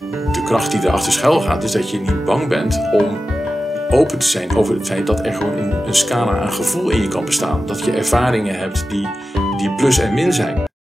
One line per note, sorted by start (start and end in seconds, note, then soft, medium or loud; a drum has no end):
0.00 2.01 G2 medium
0.00 0.15 A3 medium
0.00 0.59 D4 medium
0.00 0.49 F#4 medium
0.00 0.43 G4 medium
0.00 0.55 A4 medium
0.00 0.29 B4 medium
0.00 0.11 C5 medium
0.00 1.08 D5 medium
0.13 0.56 D3 medium
0.13 calabash click soft
0.26 0.58 A5 medium
0.26 calabash thump medium
0.43 1.84 G4 medium
0.56 2.06 D3 medium
0.56 1.03 G5 medium
0.56 calabash click medium
0.74 1.77 E5 medium
0.87 1.77 B3 medium
0.87 calabash thump medium
1.05 1.11 G5 medium
1.05 calabash click soft
1.18 1.74 D5 medium
1.33 2.13 G3 medium
1.47 2.70 B4 medium
1.47 calabash thump medium
1.65 calabash click soft
1.78 3.64 B3 medium
1.95 calabash click soft
2.07 4.41 D3 medium
2.07 2.37 A4 medium
2.07 calabash thump medium
2.07 calabash click medium
2.37 3.69 A4 medium
2.54 2.98 A3 medium
2.54 calabash click soft
2.70 2.98 E5 medium
2.70 calabash thump medium
2.84 3.44 D4 medium
2.99 4.98 A3 medium
2.99 3.07 D5 medium
2.99 calabash click medium
3.15 4.38 B4 medium
3.28 3.89 F#4 medium
3.28 4.17 D5 medium
3.28 calabash thump medium
3.45 3.75 D4 medium
3.45 calabash click soft
3.75 5.43 D4 medium
3.89 4.20 F#4 medium
3.89 calabash thump medium
4.06 calabash click soft
4.20 4.57 F#4 medium
4.50 6.84 G2 medium
4.50 4.80 D5 medium
4.50 calabash thump medium
4.50 calabash click medium
4.80 5.91 D5 medium
4.97 5.39 D3 medium
4.97 calabash click soft
5.11 5.39 E5 medium
5.11 calabash thump medium
5.26 5.87 G4 medium
5.41 6.91 D3 medium
5.41 5.86 D5 medium
5.41 calabash click medium
5.58 6.61 E5 medium
5.71 6.61 B3 medium
5.71 calabash thump medium
5.87 7.28 G4 medium
5.87 6.06 D5 medium
5.87 calabash click soft
6.04 6.64 B4 medium
6.18 6.98 G3 medium
6.31 7.54 B4 medium
6.31 calabash thump medium
6.49 calabash click soft
6.61 8.48 B3 medium
6.79 calabash click soft
6.92 9.26 D3 medium
6.92 7.21 A4 medium
6.92 calabash thump medium
6.92 calabash click medium
7.22 8.54 A4 medium
7.39 7.83 A3 medium
7.39 calabash click soft
7.53 calabash thump medium
7.69 8.30 D4 medium
7.82 9.83 A3 medium
7.82 calabash click medium
8.13 8.73 F#4 medium
8.13 calabash thump medium
8.30 8.60 D4 medium
8.30 calabash click soft
8.60 10.28 D4 medium
8.74 9.04 F#4 medium
8.74 calabash thump medium
8.91 calabash click soft
9.04 9.41 F#4 medium
9.04 9.11 A5 medium
9.22 calabash click soft
9.35 10.67 G2 medium
9.35 9.64 D5 medium
9.35 9.54 B5 loud
9.35 calabash thump medium
9.35 calabash click medium
9.53 9.67 G5 medium
9.65 10.67 D5 medium
9.65 9.96 A5 medium
9.81 10.24 D3 medium
9.81 calabash click soft
9.95 10.28 G5 medium
9.95 calabash thump medium
10.12 10.67 G4 medium
10.26 10.67 D3 medium
10.26 10.45 F#5 medium
10.43 10.67 E5 medium
10.43 10.59 E5 medium
10.57 10.67 B3 medium
10.57 10.67 D5 medium
10.57 calabash thump medium